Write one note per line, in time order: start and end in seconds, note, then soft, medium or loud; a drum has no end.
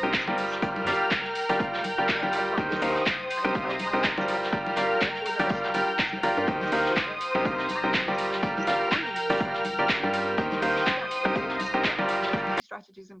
0.00 0.25 C2 medium
0.00 0.20 C3 medium
0.00 0.20 D#4 medium
0.00 0.20 G4 medium
0.00 0.20 A#4 medium
0.00 0.36 C5 medium
0.00 0.20 C5 medium
0.00 0.20 G5 medium
0.00 0.37 A#5 medium
0.00 0.36 D#6 medium
0.00 tambourine soft
0.13 kick loud
0.13 snare loud
0.13 clap loud
0.13 closed hi-hat medium
0.13 tambourine medium
0.27 0.60 G1 medium
0.27 0.60 G3 medium
0.27 0.60 F4 medium
0.27 0.60 G4 medium
0.27 0.60 A#4 medium
0.27 0.60 D5 medium
0.27 0.60 G5 medium
0.27 tambourine soft
0.27 high conga loud
0.38 2.55 A#4 medium
0.38 3.28 G5 medium
0.38 2.55 F6 medium
0.38 closed hi-hat medium
0.38 open hi-hat loud
0.38 tambourine medium
0.51 snare medium
0.51 tambourine soft
0.62 0.85 G1 loud
0.62 0.84 G3 loud
0.62 0.84 F4 medium
0.62 0.84 G4 medium
0.62 0.84 A#4 medium
0.62 0.84 D5 medium
0.62 0.84 G5 loud
0.62 kick loud
0.62 closed hi-hat medium
0.62 tambourine medium
0.76 tambourine soft
0.76 high conga loud
0.86 1.03 G1 medium
0.86 1.06 G3 medium
0.86 1.06 F4 medium
0.86 1.06 G4 medium
0.86 1.06 A#4 medium
0.86 1.06 D5 medium
0.86 1.06 F5 medium
0.86 snare medium
0.86 closed hi-hat medium
0.86 open hi-hat loud
0.86 tambourine loud
1.01 tambourine soft
1.11 kick loud
1.11 snare loud
1.11 clap loud
1.11 closed hi-hat medium
1.11 tambourine medium
1.11 high conga medium
1.24 snare soft
1.35 closed hi-hat medium
1.35 open hi-hat loud
1.35 tambourine loud
1.49 1.58 G1 loud
1.49 1.57 G3 medium
1.49 1.57 F4 medium
1.49 1.57 G4 medium
1.49 1.57 A#4 medium
1.49 1.57 D5 medium
1.49 1.57 G5 loud
1.49 snare soft
1.49 open hi-hat medium
1.49 tambourine soft
1.49 high conga medium
1.59 1.95 G1 loud
1.59 1.79 G3 medium
1.59 1.79 F4 medium
1.59 1.79 G4 medium
1.59 1.79 A#4 medium
1.59 1.79 D5 medium
1.59 1.79 F5 medium
1.59 kick loud
1.59 closed hi-hat medium
1.59 tambourine medium
1.73 snare soft
1.73 tambourine soft
1.84 closed hi-hat medium
1.84 open hi-hat loud
1.84 tambourine medium
1.84 high conga medium
1.98 2.20 G1 loud
1.98 2.15 G3 medium
1.98 2.15 F4 medium
1.98 2.15 G4 medium
1.98 2.15 A#4 medium
1.98 2.15 D5 medium
1.98 2.15 G5 medium
1.98 tambourine soft
2.09 kick loud
2.09 snare loud
2.09 clap loud
2.09 closed hi-hat medium
2.09 tambourine medium
2.22 2.55 G1 loud
2.22 2.55 G3 medium
2.22 2.55 F4 medium
2.22 2.55 G4 medium
2.22 2.55 A#4 medium
2.22 2.55 D5 medium
2.22 2.55 G5 medium
2.22 tambourine soft
2.22 high conga loud
2.33 closed hi-hat medium
2.33 open hi-hat loud
2.33 tambourine medium
2.47 tambourine soft
2.57 2.80 D#2 loud
2.57 2.79 D#3 loud
2.57 2.79 D#4 medium
2.57 2.79 G4 medium
2.57 2.79 A#4 medium
2.57 4.26 C5 medium
2.57 2.79 C5 medium
2.57 2.79 G5 loud
2.57 4.26 D#6 medium
2.57 kick loud
2.57 closed hi-hat medium
2.57 tambourine medium
2.71 snare soft
2.71 tambourine soft
2.71 high conga loud
2.82 2.99 D#2 medium
2.82 3.01 D#3 medium
2.82 3.01 D#4 medium
2.82 3.01 G4 medium
2.82 3.01 A#4 medium
2.82 3.01 C5 medium
2.82 3.01 F5 medium
2.82 open hi-hat loud
2.82 open hi-hat medium
2.82 tambourine loud
2.95 snare medium
2.95 tambourine soft
3.06 kick loud
3.06 snare loud
3.06 clap loud
3.06 closed hi-hat medium
3.06 tambourine medium
3.06 high conga medium
3.30 4.27 A#5 medium
3.30 closed hi-hat medium
3.30 open hi-hat loud
3.30 tambourine medium
3.44 3.53 C2 loud
3.44 3.52 C3 medium
3.44 3.52 D#4 medium
3.44 3.52 G4 medium
3.44 3.52 A#4 medium
3.44 3.52 C5 medium
3.44 3.52 G5 loud
3.44 tambourine soft
3.44 high conga loud
3.54 3.91 C2 loud
3.54 3.74 C3 medium
3.54 3.74 D#4 medium
3.54 3.74 G4 medium
3.54 3.74 A#4 medium
3.54 3.74 C5 medium
3.54 3.74 F5 loud
3.54 kick loud
3.54 closed hi-hat medium
3.54 tambourine medium
3.69 snare soft
3.69 tambourine soft
3.79 closed hi-hat medium
3.79 open hi-hat loud
3.79 tambourine medium
3.79 high conga medium
3.93 4.15 C2 medium
3.93 4.10 C3 medium
3.93 4.10 D#4 medium
3.93 4.10 G4 medium
3.93 4.10 A#4 medium
3.93 4.10 C5 medium
3.93 4.10 G5 medium
3.93 tambourine soft
4.03 kick loud
4.03 snare loud
4.03 clap loud
4.03 closed hi-hat medium
4.18 4.50 G1 medium
4.18 4.50 G3 medium
4.18 4.50 F4 medium
4.18 4.50 G4 medium
4.18 4.50 A#4 medium
4.18 4.50 D5 medium
4.18 4.50 G5 loud
4.18 tambourine soft
4.18 high conga medium
4.28 6.46 A#4 medium
4.28 7.18 G5 medium
4.28 6.46 F6 medium
4.28 closed hi-hat medium
4.28 open hi-hat loud
4.28 tambourine loud
4.43 snare medium
4.43 tambourine soft
4.52 4.75 G1 loud
4.52 4.74 G3 loud
4.52 4.74 F4 medium
4.52 4.74 G4 medium
4.52 4.74 A#4 medium
4.52 4.74 D5 medium
4.52 4.74 G5 loud
4.52 kick loud
4.52 closed hi-hat medium
4.52 tambourine medium
4.67 tambourine soft
4.67 high conga medium
4.76 4.94 G1 medium
4.76 4.96 G3 medium
4.76 4.96 F4 medium
4.76 4.96 G4 medium
4.76 4.96 A#4 medium
4.76 4.96 D5 medium
4.76 4.96 F5 medium
4.76 snare medium
4.76 closed hi-hat medium
4.76 open hi-hat loud
4.76 tambourine loud
4.91 tambourine soft
5.01 kick loud
5.01 snare loud
5.01 clap loud
5.01 closed hi-hat medium
5.01 tambourine medium
5.01 high conga medium
5.15 snare soft
5.26 closed hi-hat medium
5.26 open hi-hat loud
5.26 tambourine medium
5.39 5.48 G1 loud
5.39 5.48 G3 medium
5.39 5.48 F4 medium
5.39 5.48 G4 medium
5.39 5.48 A#4 medium
5.39 5.48 D5 medium
5.39 5.48 G5 loud
5.39 snare soft
5.39 open hi-hat medium
5.39 tambourine soft
5.39 high conga loud
5.49 5.72 G1 loud
5.49 5.69 G3 medium
5.49 5.69 F4 medium
5.49 5.69 G4 medium
5.49 5.69 A#4 medium
5.49 5.69 D5 medium
5.49 5.69 F5 loud
5.49 kick loud
5.49 closed hi-hat medium
5.49 tambourine soft
5.63 snare soft
5.63 tambourine soft
5.74 5.85 G1 medium
5.74 5.87 G3 medium
5.74 5.87 F4 medium
5.74 5.87 G4 medium
5.74 5.87 A#4 medium
5.74 5.87 D5 medium
5.74 5.87 G5 medium
5.74 closed hi-hat medium
5.74 open hi-hat loud
5.74 tambourine loud
5.74 high conga medium
5.88 tambourine soft
5.98 kick loud
5.98 snare loud
5.98 clap loud
5.98 closed hi-hat medium
5.98 tambourine medium
6.12 tambourine soft
6.12 high conga medium
6.23 6.34 G1 medium
6.23 6.35 F4 loud
6.23 6.35 G4 medium
6.23 6.35 A#4 medium
6.23 6.35 D5 medium
6.23 6.35 A#5 loud
6.23 closed hi-hat medium
6.23 open hi-hat loud
6.23 tambourine medium
6.37 6.46 G2 loud
6.37 6.46 F4 medium
6.37 6.46 G4 medium
6.37 6.46 A#4 medium
6.37 6.46 D5 medium
6.37 6.46 F5 medium
6.37 tambourine soft
6.48 6.70 D#2 medium
6.48 6.70 D#3 loud
6.48 6.70 D#4 medium
6.48 6.70 G4 medium
6.48 6.70 A#4 medium
6.48 8.17 C5 medium
6.48 6.70 C5 medium
6.48 6.70 G5 loud
6.48 8.17 D#6 medium
6.48 kick loud
6.48 closed hi-hat medium
6.48 tambourine soft
6.61 snare soft
6.61 tambourine soft
6.61 high conga medium
6.72 6.89 D#2 medium
6.72 6.91 D#3 medium
6.72 6.91 D#4 medium
6.72 6.91 G4 medium
6.72 6.91 A#4 medium
6.72 6.91 C5 medium
6.72 6.91 F5 medium
6.72 open hi-hat medium
6.72 open hi-hat loud
6.72 tambourine medium
6.85 snare soft
6.85 tambourine soft
6.96 kick loud
6.96 snare loud
6.96 clap loud
6.96 closed hi-hat medium
6.96 tambourine medium
6.96 high conga medium
7.20 8.17 A#5 medium
7.20 closed hi-hat medium
7.20 open hi-hat loud
7.20 tambourine loud
7.35 7.43 C2 loud
7.35 7.43 C3 medium
7.35 7.43 D#4 medium
7.35 7.43 G4 medium
7.35 7.43 A#4 medium
7.35 7.43 C5 medium
7.35 7.43 G5 loud
7.35 tambourine soft
7.35 high conga medium
7.45 7.81 C2 loud
7.45 7.64 C3 medium
7.45 7.64 D#4 medium
7.45 7.64 G4 medium
7.45 7.64 A#4 medium
7.45 7.64 C5 medium
7.45 7.64 F5 loud
7.45 kick loud
7.45 closed hi-hat medium
7.45 tambourine soft
7.58 snare soft
7.58 tambourine soft
7.69 closed hi-hat medium
7.69 open hi-hat loud
7.69 tambourine medium
7.69 high conga medium
7.83 8.05 C2 medium
7.83 8.01 C3 medium
7.83 8.01 D#4 medium
7.83 8.01 G4 medium
7.83 8.01 A#4 medium
7.83 8.01 C5 medium
7.83 8.01 G5 medium
7.83 tambourine soft
7.94 kick loud
7.94 snare loud
7.94 clap loud
7.94 closed hi-hat medium
7.94 tambourine medium
8.08 8.41 G1 medium
8.08 8.40 G3 medium
8.08 8.40 F4 medium
8.08 8.40 G4 medium
8.08 8.40 A#4 medium
8.08 8.40 D5 medium
8.08 8.40 G5 medium
8.08 tambourine soft
8.08 high conga medium
8.18 10.36 A#4 medium
8.18 10.36 G5 medium
8.18 10.36 F6 medium
8.18 closed hi-hat medium
8.18 open hi-hat loud
8.18 tambourine medium
8.32 snare medium
8.32 tambourine soft
8.43 8.65 G1 loud
8.43 8.65 G3 loud
8.43 8.65 F4 medium
8.43 8.65 G4 medium
8.43 8.65 A#4 medium
8.43 8.65 D5 medium
8.43 8.65 G5 loud
8.43 kick loud
8.43 closed hi-hat medium
8.43 tambourine soft
8.57 tambourine soft
8.57 high conga medium
8.67 8.84 G1 medium
8.67 8.86 G3 medium
8.67 8.86 F4 medium
8.67 8.86 G4 medium
8.67 8.86 A#4 medium
8.67 8.86 D5 medium
8.67 8.86 F5 medium
8.67 snare medium
8.67 closed hi-hat medium
8.67 open hi-hat loud
8.67 tambourine loud
8.80 tambourine soft
8.91 kick medium
8.91 snare loud
8.91 clap loud
8.91 closed hi-hat medium
8.91 tambourine soft
8.91 high conga medium
9.05 snare soft
9.16 closed hi-hat medium
9.16 open hi-hat loud
9.16 tambourine medium
9.29 9.38 G1 loud
9.29 9.38 G3 medium
9.29 9.38 F4 medium
9.29 9.38 G4 medium
9.29 9.38 A#4 medium
9.29 9.38 D5 medium
9.29 9.38 G5 loud
9.29 snare soft
9.29 open hi-hat medium
9.29 tambourine soft
9.29 high conga medium
9.40 9.76 G1 loud
9.40 9.59 G3 medium
9.40 9.59 F4 medium
9.40 9.59 G4 medium
9.40 9.59 A#4 medium
9.40 9.59 F5 medium
9.40 kick loud
9.40 closed hi-hat medium
9.40 tambourine soft
9.54 snare soft
9.54 tambourine soft
9.65 closed hi-hat medium
9.65 open hi-hat loud
9.65 tambourine medium
9.65 high conga medium
9.78 10.00 G1 medium
9.78 9.96 G3 medium
9.78 9.96 F4 medium
9.78 9.96 G4 medium
9.78 9.96 A#4 medium
9.78 9.96 D5 medium
9.78 9.96 G5 medium
9.78 tambourine soft
9.89 kick loud
9.89 snare loud
9.89 clap loud
9.89 closed hi-hat medium
9.89 tambourine medium
10.03 10.36 G2 loud
10.03 10.35 G3 medium
10.03 10.35 F4 medium
10.03 10.35 G4 medium
10.03 10.35 A#4 medium
10.03 10.35 D5 medium
10.03 10.35 G5 loud
10.03 tambourine soft
10.03 high conga medium
10.13 closed hi-hat medium
10.13 open hi-hat loud
10.13 tambourine medium
10.28 tambourine soft
10.38 10.60 D#2 loud
10.38 10.60 D#3 loud
10.38 10.60 D#4 medium
10.38 10.60 G4 medium
10.38 10.60 A#4 medium
10.38 10.60 C5 medium
10.38 12.07 C5 medium
10.38 10.60 G5 loud
10.38 11.10 G5 medium
10.38 12.07 D#6 medium
10.38 kick loud
10.38 closed hi-hat medium
10.38 tambourine soft
10.38 riser medium
10.51 snare soft
10.51 tambourine soft
10.51 high conga medium
10.62 10.79 D#2 medium
10.62 10.81 D#3 medium
10.62 10.81 D#4 medium
10.62 10.81 G4 medium
10.62 10.81 A#4 medium
10.62 10.81 C5 medium
10.62 10.81 F5 loud
10.62 open hi-hat medium
10.62 open hi-hat loud
10.62 tambourine medium
10.76 snare medium
10.76 tambourine soft
10.86 kick loud
10.86 snare loud
10.86 clap loud
10.86 closed hi-hat medium
10.86 tambourine medium
10.86 high conga medium
11.11 12.08 A#5 medium
11.11 closed hi-hat medium
11.11 open hi-hat loud
11.11 tambourine medium
11.24 11.33 C2 loud
11.24 11.33 C3 medium
11.24 11.33 D#4 medium
11.24 11.33 G4 medium
11.24 11.33 A#4 medium
11.24 11.33 C5 medium
11.24 11.33 G5 loud
11.24 tambourine soft
11.24 high conga medium
11.35 11.71 C2 loud
11.35 11.54 C3 medium
11.35 11.54 D#4 medium
11.35 11.54 G4 medium
11.35 11.54 A#4 medium
11.35 11.54 C5 medium
11.35 11.54 F5 medium
11.35 kick loud
11.35 closed hi-hat medium
11.35 tambourine medium
11.49 snare soft
11.49 tambourine soft
11.59 closed hi-hat medium
11.59 open hi-hat loud
11.59 tambourine medium
11.59 high conga medium
11.74 11.95 C2 medium
11.74 11.91 C3 medium
11.74 11.91 D#4 medium
11.74 11.91 G4 medium
11.74 11.91 A#4 medium
11.74 11.91 C5 medium
11.74 11.91 G5 medium
11.74 tambourine soft
11.84 kick loud
11.84 snare loud
11.84 clap loud
11.84 closed hi-hat medium
11.84 tambourine soft
11.98 12.31 G1 loud
11.98 12.31 G3 medium
11.98 12.31 F4 medium
11.98 12.31 G4 medium
11.98 12.31 A#4 medium
11.98 12.31 D5 medium
11.98 12.31 G5 loud
11.98 tambourine soft
11.98 high conga medium
12.08 12.60 A#4 medium
12.08 12.60 G5 medium
12.08 12.60 F6 loud
12.08 closed hi-hat medium
12.08 open hi-hat loud
12.08 tambourine medium
12.22 snare medium
12.22 tambourine soft
12.33 12.55 G1 loud
12.33 12.55 G3 loud
12.33 12.55 F4 medium
12.33 12.55 G4 medium
12.33 12.55 A#4 medium
12.33 12.55 D5 medium
12.33 12.55 G5 loud
12.33 kick loud
12.33 closed hi-hat medium
12.33 tambourine medium
12.47 tambourine soft
12.47 high conga loud
12.57 closed hi-hat medium